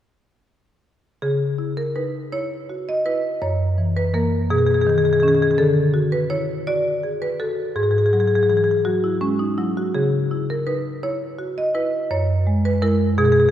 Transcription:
1.22 3.38 C#3 soft
1.22 1.75 G#4 medium
1.58 2.18 E4 soft
1.77 1.96 A#4 medium
1.96 2.33 D#4 soft
1.96 2.31 B4 medium
2.32 2.91 E4 soft
2.32 2.85 C#5 medium
2.70 3.06 F#4 soft
2.89 3.06 D#5 medium
3.06 3.42 E4 soft
3.06 3.41 B4 medium
3.42 4.47 F#2 soft
3.42 3.94 C#5 medium
3.78 4.13 E3 soft
3.97 4.15 B4 medium
4.14 4.47 E3 soft
4.14 4.47 A#3 soft
4.14 4.49 A#4 medium
4.50 5.55 B2 medium
4.50 4.58 G#4 medium
4.58 4.66 G#4 medium
4.66 4.74 G#4 medium
4.74 4.82 G#4 medium
4.82 4.89 G#4 medium
4.87 5.21 D#3 soft
4.87 4.98 G#4 medium
4.98 5.05 G#4 medium
5.05 5.13 G#4 medium
5.13 5.20 G#4 medium
5.20 5.55 D#3 soft
5.20 5.55 C#4 soft
5.20 5.28 G#4 medium
5.28 5.35 G#4 medium
5.35 5.42 G#4 medium
5.42 5.51 G#4 medium
5.51 5.54 G#4 medium
5.58 7.71 D3 medium
5.58 6.10 A4 medium
5.94 6.52 F#4 soft
6.12 6.30 B4 medium
6.30 6.66 E4 soft
6.30 6.65 C#5 medium
6.67 7.25 F#4 soft
6.67 7.19 D5 medium
7.03 7.40 G#4 soft
7.22 7.40 B4 medium
7.40 7.76 F#4 soft
7.40 7.74 A4 medium
7.76 9.90 G#2 soft
7.76 7.83 G#4 medium
7.83 7.91 G#4 medium
7.91 7.98 G#4 medium
7.98 8.06 G#4 medium
8.06 8.13 G#4 medium
8.13 8.71 F#3 soft
8.13 8.20 G#4 medium
8.20 8.28 G#4 medium
8.28 8.35 G#4 soft
8.35 8.43 G#4 medium
8.43 8.50 G#4 medium
8.50 8.86 E3 soft
8.50 8.57 G#4 medium
8.57 8.64 G#4 medium
8.64 8.71 G#4 medium
8.71 8.81 G#4 soft
8.85 9.43 F#3 soft
8.85 9.03 F#4 medium
9.04 9.22 E4 soft
9.21 9.58 G#3 soft
9.21 9.39 C#4 medium
9.39 9.58 D#4 soft
9.58 9.94 F#3 soft
9.58 9.76 E4 medium
9.77 9.95 F#4 soft
9.95 12.07 C#3 soft
9.95 10.47 G#4 medium
10.31 10.89 E4 soft
10.50 10.68 A#4 medium
10.67 11.03 D#4 soft
10.67 11.01 B4 medium
11.03 11.61 E4 soft
11.03 11.55 C#5 medium
11.39 11.75 F#4 soft
11.58 11.75 D#5 medium
11.75 12.11 E4 soft
11.75 12.09 B4 medium
12.11 13.15 F#2 medium
12.11 12.62 C#5 medium
12.47 12.81 G#3 soft
12.65 12.83 B4 medium
12.82 13.15 G#3 soft
12.82 13.15 E4 soft
12.82 13.17 A#4 medium
13.18 13.51 B2 medium
13.18 13.25 G#4 medium
13.25 13.32 G#4 medium
13.32 13.40 G#4 medium
13.40 13.51 G#4 medium

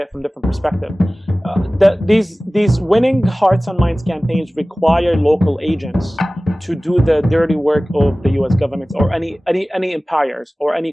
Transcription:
0.43 taiko medium
0.43 taiko low-mid medium
0.43 taiko high medium
0.72 taiko low-mid medium
0.72 taiko high soft
0.89 taiko low-mid medium
0.89 taiko high soft
1.00 taiko low-mid medium
1.00 taiko high medium
1.28 taiko low-mid medium
1.28 taiko high soft
1.45 taiko high soft
1.56 taiko medium
1.56 taiko low-mid medium
1.56 taiko high medium
1.73 taiko low-mid medium
1.85 taiko low-mid medium
1.85 taiko high soft
2.01 taiko low-mid medium
2.01 taiko high soft
2.12 taiko high medium
2.40 taiko high soft
2.57 taiko high soft
2.67 taiko medium
2.67 taiko mid medium
2.67 taiko high soft
2.96 taiko mid medium
2.96 taiko high soft
3.13 taiko mid medium
3.13 taiko high soft
3.23 taiko mid medium
3.23 taiko high medium
3.51 taiko mid medium
3.51 taiko high soft
3.68 taiko high soft
3.79 taiko medium
3.79 taiko mid medium
3.79 taiko high medium
3.96 taiko mid medium
4.06 taiko mid medium
4.06 taiko high medium
4.23 taiko mid medium
4.23 taiko high soft
4.34 taiko high medium
4.61 taiko high soft
4.77 taiko high soft
4.87 taiko medium
4.87 taiko low-mid medium
4.87 taiko high medium
5.04 taiko low-mid medium
5.14 taiko low-mid medium
5.14 taiko high soft
5.31 taiko high soft
5.41 taiko low-mid medium
5.41 taiko high medium
5.68 taiko low-mid medium
5.68 taiko high soft
5.84 taiko high soft
5.94 taiko medium
5.94 taiko low-mid medium
5.94 taiko high medium
6.20 taiko rim medium
6.20 taiko high medium
6.36 taiko high soft
6.46 taiko low-mid medium
6.46 taiko high medium
6.74 taiko high soft
6.89 taiko high soft
6.99 taiko medium
6.99 taiko low-mid medium
6.99 taiko mid loud
6.99 taiko high medium
7.24 taiko low-mid loud
7.24 taiko mid medium
7.24 taiko high soft
7.40 taiko high soft
7.50 taiko high medium
7.75 taiko low-mid medium
7.75 taiko mid medium
7.75 taiko high soft
7.90 taiko high soft
8.00 taiko loud
8.00 taiko low-mid medium
8.00 taiko mid medium
8.00 taiko high medium
8.25 taiko low-mid medium
8.25 taiko mid medium
8.25 taiko high soft
8.40 taiko high soft
8.50 taiko low-mid medium
8.50 taiko mid medium
8.50 taiko high medium
8.75 taiko high soft
8.90 taiko high soft
8.99 taiko medium
8.99 taiko low-mid medium
8.99 taiko mid loud
8.99 taiko high medium

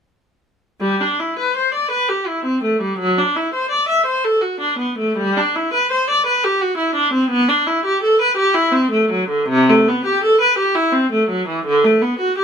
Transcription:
0.81 1.00 G3 medium
1.01 1.20 D4 medium
1.20 1.38 E4 medium
1.39 1.56 B4 medium
1.56 1.74 C5 medium
1.74 1.92 D5 medium
1.91 2.09 B4 medium
2.09 2.28 G4 medium
2.27 2.46 E4 medium
2.45 2.63 C4 medium
2.64 2.81 A3 medium
2.81 2.99 G3 medium
2.99 3.16 F#3 medium
3.18 3.35 D4 medium
3.36 3.53 E4 medium
3.54 3.71 C5 medium
3.71 3.88 D5 medium
3.89 4.06 E5 medium
4.06 4.23 C5 medium
4.24 4.42 A4 medium
4.41 4.60 F#4 medium
4.60 4.79 D4 medium
4.79 4.98 B3 medium
4.98 5.17 A3 medium
5.17 5.36 G3 medium
5.37 5.55 D4 medium
5.55 5.73 E4 medium
5.73 5.91 B4 medium
5.92 6.09 C5 medium
6.10 6.27 D5 medium
6.26 6.44 B4 medium
6.44 6.62 G4 medium
6.61 6.79 F#4 medium
6.77 6.95 E4 medium
6.95 7.13 D4 medium
7.13 7.31 C4 medium
7.30 7.48 B3 medium
7.49 7.67 D4 medium
7.67 7.85 E4 medium
7.85 8.02 G4 medium
8.03 8.20 A4 medium
8.21 8.38 B4 medium
8.37 8.55 G4 medium
8.54 8.73 E4 medium
8.72 8.91 C4 medium
8.91 9.10 A3 medium
9.11 9.30 F#3 medium
9.29 9.48 D3 medium
9.49 9.67 C3 loud
9.69 9.87 A3 medium
9.88 10.05 B3 medium
10.05 10.22 G4 medium
10.24 10.40 A4 medium
10.41 10.58 B4 medium
10.58 10.76 G4 medium
10.75 10.93 E4 medium
10.92 11.11 C4 medium
11.12 11.29 A3 medium
11.29 11.47 F#3 medium
11.48 11.65 E3 medium
11.66 11.83 D3 medium
11.85 12.02 A3 medium
12.02 12.19 B3 medium
12.19 12.36 F#4 medium
12.38 12.43 G4 medium

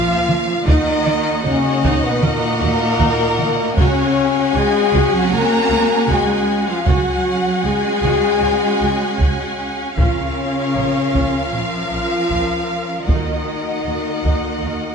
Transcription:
0.00 0.67 F3 medium
0.00 3.77 A#3 medium
0.00 0.62 C#4 medium
0.00 0.25 F4 medium
0.00 0.67 F4 medium
0.00 0.67 F4 loud
0.00 0.63 F5 medium
0.00 0.64 F5 loud
0.00 0.67 F5 medium
0.29 taiko mid soft
0.66 0.76 D#2 medium
0.66 1.43 D#3 medium
0.66 3.77 D#4 medium
0.66 1.03 D#4 medium
0.66 1.44 D#4 loud
0.66 3.75 F#4 medium
0.66 3.77 D#5 medium
0.66 1.43 D#5 medium
0.66 3.73 D#5 medium
0.66 3.74 F#5 medium
0.66 taiko loud
1.07 taiko mid medium
1.45 1.53 D#2 medium
1.45 2.03 C#3 medium
1.45 2.02 C#4 loud
1.45 1.53 F#4 medium
1.45 2.02 C#5 medium
1.84 1.92 D#2 medium
1.84 2.20 D#4 medium
1.84 taiko medium
2.03 2.22 B2 medium
2.03 2.23 B3 medium
2.03 2.22 B4 medium
2.22 2.31 D#2 medium
2.22 3.77 A#2 medium
2.22 3.78 A#3 loud
2.22 2.31 A#4 medium
2.22 3.78 A#4 loud
2.22 taiko mid medium
2.61 2.69 D#2 medium
2.61 2.70 F#4 medium
2.99 3.07 D#2 medium
2.99 3.36 D#4 medium
2.99 taiko medium
3.39 taiko mid medium
3.77 3.85 C#2 medium
3.77 4.53 C#3 medium
3.77 6.85 C#4 medium
3.77 4.54 C#4 loud
3.77 6.85 F#4 medium
3.77 4.14 F#4 medium
3.77 6.85 G#4 medium
3.77 4.53 C#5 medium
3.77 6.84 F#5 medium
3.77 6.86 G#5 medium
3.77 taiko loud
4.54 4.63 C#2 medium
4.54 5.12 G#3 medium
4.54 4.62 G#4 medium
4.54 5.13 G#4 loud
4.54 5.13 G#5 medium
4.93 5.02 C#2 medium
4.93 5.29 F#4 medium
4.93 taiko medium
5.13 5.32 F#3 medium
5.13 5.33 F#4 medium
5.13 5.32 F#5 medium
5.31 5.40 C#2 soft
5.31 6.10 A#3 medium
5.31 6.09 A#4 loud
5.31 5.39 C#5 medium
5.31 6.09 A#5 loud
5.69 5.79 C#2 medium
5.69 5.77 G#4 medium
6.08 6.17 C#2 medium
6.08 6.68 G#3 medium
6.08 6.45 F#4 medium
6.08 6.67 G#4 medium
6.08 6.68 G#5 medium
6.08 taiko medium
6.68 6.87 F3 medium
6.68 6.87 F4 medium
6.68 6.87 F5 medium
6.86 6.95 C#2 medium
6.86 7.63 F#3 medium
6.86 13.04 C#4 medium
6.86 7.23 F#4 medium
6.86 9.93 F#4 medium
6.86 7.65 F#4 medium
6.86 9.93 G#4 medium
6.86 7.64 F#5 medium
6.86 9.93 F#5 medium
6.86 9.93 G#5 medium
6.86 taiko loud
7.64 7.73 C#2 medium
7.64 9.59 G#3 medium
7.64 7.72 G#4 soft
7.64 9.59 G#4 loud
7.64 9.59 G#5 medium
8.03 8.11 C#2 medium
8.03 8.39 F#4 medium
8.03 taiko medium
8.42 8.51 C#2 soft
8.42 8.50 C#5 medium
8.81 8.89 C#2 soft
8.81 8.90 G#4 medium
9.20 9.28 C#2 medium
9.20 9.57 F#4 medium
9.20 taiko medium
9.96 10.06 A#1 medium
9.96 11.49 C#3 medium
9.96 11.49 C#4 medium
9.96 13.08 F4 medium
9.96 10.34 F4 medium
9.96 14.95 A#4 medium
9.96 11.49 C#5 medium
9.96 13.07 F5 medium
9.96 13.04 F5 medium
9.96 taiko medium
10.76 10.84 A#1 soft
10.76 10.84 A#4 soft
11.14 11.22 A#1 medium
11.14 11.50 F4 medium
11.14 taiko medium
11.51 11.61 A#1 soft
11.51 13.08 F3 medium
11.51 13.09 F4 medium
11.51 11.59 C#5 soft
11.51 13.08 F5 medium
11.91 12.00 A#1 soft
11.91 11.99 A#4 soft
12.30 12.39 A#1 soft
12.30 12.66 F4 soft
12.30 taiko medium
13.07 13.17 D#2 soft
13.07 14.20 D#3 medium
13.07 14.95 D#3 medium
13.07 14.95 A#3 medium
13.07 13.44 D#4 medium
13.07 14.95 D#4 medium
13.07 14.95 F#4 soft
13.07 14.95 D#5 medium
13.07 14.95 D#5 soft
13.07 14.95 F#5 soft
13.07 taiko medium
13.86 13.95 D#2 soft
13.86 13.94 F#4 soft
14.25 14.33 D#2 soft
14.25 14.61 D#4 soft
14.25 taiko medium
14.64 14.72 D#2 soft
14.64 14.72 A#4 soft

